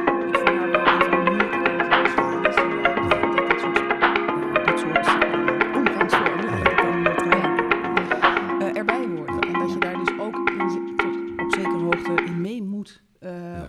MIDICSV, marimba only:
0, 0, Header, 1, 2, 480
1, 0, Start_track
1, 0, Key_signature, -5, "major"
1, 0, Tempo, 526316
1, 68, Time_signature, 4, 2, 24, 8
1, 11354, End_track
2, 0, Start_track
2, 0, Title_t, "Marimba"
2, 0, Program_c, 0, 12
2, 65, Note_on_c, 0, 56, 96
2, 67, Note_on_c, 0, 60, 89
2, 69, Note_on_c, 0, 61, 92
2, 71, Note_on_c, 0, 65, 111
2, 402, Note_off_c, 0, 56, 0
2, 403, Note_off_c, 0, 60, 0
2, 404, Note_off_c, 0, 61, 0
2, 405, Note_off_c, 0, 65, 0
2, 431, Note_on_c, 0, 56, 80
2, 433, Note_on_c, 0, 60, 76
2, 435, Note_on_c, 0, 61, 73
2, 437, Note_on_c, 0, 65, 90
2, 565, Note_off_c, 0, 56, 0
2, 566, Note_off_c, 0, 60, 0
2, 567, Note_off_c, 0, 61, 0
2, 568, Note_off_c, 0, 65, 0
2, 786, Note_on_c, 0, 56, 77
2, 788, Note_on_c, 0, 60, 73
2, 790, Note_on_c, 0, 61, 73
2, 792, Note_on_c, 0, 65, 82
2, 928, Note_off_c, 0, 56, 0
2, 929, Note_off_c, 0, 60, 0
2, 930, Note_off_c, 0, 61, 0
2, 931, Note_off_c, 0, 65, 0
2, 1025, Note_on_c, 0, 56, 102
2, 1027, Note_on_c, 0, 60, 86
2, 1029, Note_on_c, 0, 61, 90
2, 1031, Note_on_c, 0, 65, 105
2, 1168, Note_off_c, 0, 56, 0
2, 1169, Note_off_c, 0, 60, 0
2, 1169, Note_off_c, 0, 61, 0
2, 1170, Note_off_c, 0, 65, 0
2, 1392, Note_on_c, 0, 56, 82
2, 1393, Note_on_c, 0, 60, 76
2, 1395, Note_on_c, 0, 61, 73
2, 1397, Note_on_c, 0, 65, 89
2, 1525, Note_off_c, 0, 56, 0
2, 1526, Note_off_c, 0, 60, 0
2, 1527, Note_off_c, 0, 61, 0
2, 1528, Note_off_c, 0, 65, 0
2, 1746, Note_on_c, 0, 56, 80
2, 1747, Note_on_c, 0, 60, 72
2, 1749, Note_on_c, 0, 61, 70
2, 1751, Note_on_c, 0, 65, 84
2, 1888, Note_off_c, 0, 56, 0
2, 1889, Note_off_c, 0, 60, 0
2, 1890, Note_off_c, 0, 61, 0
2, 1890, Note_off_c, 0, 65, 0
2, 1986, Note_on_c, 0, 56, 96
2, 1988, Note_on_c, 0, 58, 90
2, 1989, Note_on_c, 0, 61, 91
2, 1991, Note_on_c, 0, 65, 108
2, 2322, Note_off_c, 0, 56, 0
2, 2323, Note_off_c, 0, 58, 0
2, 2324, Note_off_c, 0, 61, 0
2, 2325, Note_off_c, 0, 65, 0
2, 2351, Note_on_c, 0, 56, 80
2, 2353, Note_on_c, 0, 58, 74
2, 2356, Note_on_c, 0, 61, 71
2, 2357, Note_on_c, 0, 65, 87
2, 2485, Note_off_c, 0, 56, 0
2, 2486, Note_off_c, 0, 58, 0
2, 2487, Note_off_c, 0, 61, 0
2, 2488, Note_off_c, 0, 65, 0
2, 2707, Note_on_c, 0, 56, 76
2, 2709, Note_on_c, 0, 58, 74
2, 2711, Note_on_c, 0, 61, 74
2, 2713, Note_on_c, 0, 65, 85
2, 2849, Note_off_c, 0, 56, 0
2, 2849, Note_off_c, 0, 58, 0
2, 2850, Note_off_c, 0, 61, 0
2, 2851, Note_off_c, 0, 65, 0
2, 2947, Note_on_c, 0, 56, 97
2, 2949, Note_on_c, 0, 58, 92
2, 2950, Note_on_c, 0, 61, 92
2, 2953, Note_on_c, 0, 65, 110
2, 3088, Note_off_c, 0, 56, 0
2, 3089, Note_off_c, 0, 58, 0
2, 3090, Note_off_c, 0, 61, 0
2, 3091, Note_off_c, 0, 65, 0
2, 3312, Note_on_c, 0, 56, 78
2, 3314, Note_on_c, 0, 58, 72
2, 3315, Note_on_c, 0, 61, 74
2, 3317, Note_on_c, 0, 65, 86
2, 3445, Note_off_c, 0, 56, 0
2, 3446, Note_off_c, 0, 58, 0
2, 3447, Note_off_c, 0, 61, 0
2, 3448, Note_off_c, 0, 65, 0
2, 3665, Note_on_c, 0, 56, 77
2, 3667, Note_on_c, 0, 58, 72
2, 3669, Note_on_c, 0, 61, 72
2, 3670, Note_on_c, 0, 65, 86
2, 3808, Note_off_c, 0, 56, 0
2, 3809, Note_off_c, 0, 58, 0
2, 3810, Note_off_c, 0, 61, 0
2, 3810, Note_off_c, 0, 65, 0
2, 3906, Note_on_c, 0, 57, 98
2, 3907, Note_on_c, 0, 60, 87
2, 3909, Note_on_c, 0, 63, 87
2, 3911, Note_on_c, 0, 65, 109
2, 4242, Note_off_c, 0, 57, 0
2, 4243, Note_off_c, 0, 60, 0
2, 4244, Note_off_c, 0, 63, 0
2, 4245, Note_off_c, 0, 65, 0
2, 4270, Note_on_c, 0, 57, 81
2, 4272, Note_on_c, 0, 60, 74
2, 4273, Note_on_c, 0, 63, 71
2, 4275, Note_on_c, 0, 65, 89
2, 4404, Note_off_c, 0, 57, 0
2, 4405, Note_off_c, 0, 60, 0
2, 4406, Note_off_c, 0, 63, 0
2, 4407, Note_off_c, 0, 65, 0
2, 4624, Note_on_c, 0, 57, 80
2, 4627, Note_on_c, 0, 60, 72
2, 4628, Note_on_c, 0, 63, 73
2, 4630, Note_on_c, 0, 65, 88
2, 4767, Note_off_c, 0, 57, 0
2, 4769, Note_off_c, 0, 60, 0
2, 4769, Note_off_c, 0, 63, 0
2, 4770, Note_off_c, 0, 65, 0
2, 4864, Note_on_c, 0, 57, 100
2, 4865, Note_on_c, 0, 60, 91
2, 4867, Note_on_c, 0, 63, 91
2, 4869, Note_on_c, 0, 65, 111
2, 5007, Note_off_c, 0, 57, 0
2, 5007, Note_off_c, 0, 60, 0
2, 5009, Note_off_c, 0, 63, 0
2, 5009, Note_off_c, 0, 65, 0
2, 5229, Note_on_c, 0, 57, 75
2, 5232, Note_on_c, 0, 60, 72
2, 5233, Note_on_c, 0, 63, 72
2, 5235, Note_on_c, 0, 65, 87
2, 5364, Note_off_c, 0, 57, 0
2, 5365, Note_off_c, 0, 60, 0
2, 5366, Note_off_c, 0, 63, 0
2, 5367, Note_off_c, 0, 65, 0
2, 5584, Note_on_c, 0, 54, 83
2, 5585, Note_on_c, 0, 58, 74
2, 5588, Note_on_c, 0, 61, 74
2, 5589, Note_on_c, 0, 65, 89
2, 5727, Note_off_c, 0, 54, 0
2, 5728, Note_off_c, 0, 58, 0
2, 5729, Note_off_c, 0, 61, 0
2, 5730, Note_off_c, 0, 65, 0
2, 6188, Note_on_c, 0, 54, 83
2, 6189, Note_on_c, 0, 58, 77
2, 6192, Note_on_c, 0, 61, 73
2, 6193, Note_on_c, 0, 65, 89
2, 6323, Note_off_c, 0, 54, 0
2, 6324, Note_off_c, 0, 58, 0
2, 6325, Note_off_c, 0, 61, 0
2, 6326, Note_off_c, 0, 65, 0
2, 6544, Note_on_c, 0, 54, 81
2, 6547, Note_on_c, 0, 58, 72
2, 6548, Note_on_c, 0, 61, 72
2, 6550, Note_on_c, 0, 65, 90
2, 6687, Note_off_c, 0, 54, 0
2, 6688, Note_off_c, 0, 58, 0
2, 6689, Note_off_c, 0, 61, 0
2, 6690, Note_off_c, 0, 65, 0
2, 6784, Note_on_c, 0, 54, 99
2, 6786, Note_on_c, 0, 58, 89
2, 6788, Note_on_c, 0, 61, 91
2, 6790, Note_on_c, 0, 65, 111
2, 6927, Note_off_c, 0, 54, 0
2, 6928, Note_off_c, 0, 58, 0
2, 6929, Note_off_c, 0, 61, 0
2, 6930, Note_off_c, 0, 65, 0
2, 7150, Note_on_c, 0, 54, 80
2, 7152, Note_on_c, 0, 58, 73
2, 7154, Note_on_c, 0, 61, 71
2, 7156, Note_on_c, 0, 65, 83
2, 7284, Note_off_c, 0, 54, 0
2, 7285, Note_off_c, 0, 58, 0
2, 7286, Note_off_c, 0, 61, 0
2, 7287, Note_off_c, 0, 65, 0
2, 7505, Note_on_c, 0, 54, 80
2, 7508, Note_on_c, 0, 58, 73
2, 7510, Note_on_c, 0, 61, 71
2, 7511, Note_on_c, 0, 65, 85
2, 7648, Note_off_c, 0, 54, 0
2, 7649, Note_off_c, 0, 58, 0
2, 7650, Note_off_c, 0, 61, 0
2, 7650, Note_off_c, 0, 65, 0
2, 7744, Note_on_c, 0, 56, 88
2, 7746, Note_on_c, 0, 60, 77
2, 7748, Note_on_c, 0, 61, 84
2, 7749, Note_on_c, 0, 65, 99
2, 8081, Note_off_c, 0, 56, 0
2, 8082, Note_off_c, 0, 60, 0
2, 8083, Note_off_c, 0, 61, 0
2, 8084, Note_off_c, 0, 65, 0
2, 8109, Note_on_c, 0, 56, 71
2, 8111, Note_on_c, 0, 60, 64
2, 8113, Note_on_c, 0, 61, 67
2, 8115, Note_on_c, 0, 65, 81
2, 8244, Note_off_c, 0, 56, 0
2, 8245, Note_off_c, 0, 60, 0
2, 8246, Note_off_c, 0, 61, 0
2, 8247, Note_off_c, 0, 65, 0
2, 8465, Note_on_c, 0, 56, 68
2, 8466, Note_on_c, 0, 60, 67
2, 8468, Note_on_c, 0, 61, 65
2, 8471, Note_on_c, 0, 65, 81
2, 8608, Note_off_c, 0, 56, 0
2, 8608, Note_off_c, 0, 60, 0
2, 8609, Note_off_c, 0, 61, 0
2, 8610, Note_off_c, 0, 65, 0
2, 8704, Note_on_c, 0, 56, 89
2, 8706, Note_on_c, 0, 60, 79
2, 8708, Note_on_c, 0, 61, 78
2, 8710, Note_on_c, 0, 65, 96
2, 8847, Note_off_c, 0, 56, 0
2, 8848, Note_off_c, 0, 60, 0
2, 8849, Note_off_c, 0, 61, 0
2, 8850, Note_off_c, 0, 65, 0
2, 9070, Note_on_c, 0, 56, 73
2, 9071, Note_on_c, 0, 60, 68
2, 9073, Note_on_c, 0, 61, 62
2, 9075, Note_on_c, 0, 65, 79
2, 9204, Note_off_c, 0, 56, 0
2, 9205, Note_off_c, 0, 60, 0
2, 9206, Note_off_c, 0, 61, 0
2, 9207, Note_off_c, 0, 65, 0
2, 9426, Note_on_c, 0, 56, 69
2, 9428, Note_on_c, 0, 60, 64
2, 9430, Note_on_c, 0, 61, 64
2, 9431, Note_on_c, 0, 65, 81
2, 9568, Note_off_c, 0, 56, 0
2, 9569, Note_off_c, 0, 60, 0
2, 9570, Note_off_c, 0, 61, 0
2, 9571, Note_off_c, 0, 65, 0
2, 9665, Note_on_c, 0, 56, 89
2, 9667, Note_on_c, 0, 58, 84
2, 9669, Note_on_c, 0, 61, 80
2, 9671, Note_on_c, 0, 65, 96
2, 10002, Note_off_c, 0, 56, 0
2, 10003, Note_off_c, 0, 58, 0
2, 10004, Note_off_c, 0, 61, 0
2, 10005, Note_off_c, 0, 65, 0
2, 10031, Note_on_c, 0, 56, 71
2, 10033, Note_on_c, 0, 58, 68
2, 10035, Note_on_c, 0, 61, 67
2, 10036, Note_on_c, 0, 65, 82
2, 10165, Note_off_c, 0, 56, 0
2, 10165, Note_off_c, 0, 58, 0
2, 10166, Note_off_c, 0, 61, 0
2, 10167, Note_off_c, 0, 65, 0
2, 10387, Note_on_c, 0, 56, 74
2, 10389, Note_on_c, 0, 58, 66
2, 10391, Note_on_c, 0, 61, 68
2, 10392, Note_on_c, 0, 65, 79
2, 10529, Note_off_c, 0, 56, 0
2, 10529, Note_off_c, 0, 58, 0
2, 10530, Note_off_c, 0, 61, 0
2, 10531, Note_off_c, 0, 65, 0
2, 10626, Note_on_c, 0, 56, 89
2, 10628, Note_on_c, 0, 58, 87
2, 10630, Note_on_c, 0, 61, 83
2, 10632, Note_on_c, 0, 65, 97
2, 10768, Note_off_c, 0, 56, 0
2, 10769, Note_off_c, 0, 58, 0
2, 10770, Note_off_c, 0, 61, 0
2, 10771, Note_off_c, 0, 65, 0
2, 10991, Note_on_c, 0, 56, 76
2, 10994, Note_on_c, 0, 58, 66
2, 10995, Note_on_c, 0, 61, 66
2, 10997, Note_on_c, 0, 65, 83
2, 11125, Note_off_c, 0, 56, 0
2, 11126, Note_off_c, 0, 58, 0
2, 11127, Note_off_c, 0, 61, 0
2, 11128, Note_off_c, 0, 65, 0
2, 11354, End_track
0, 0, End_of_file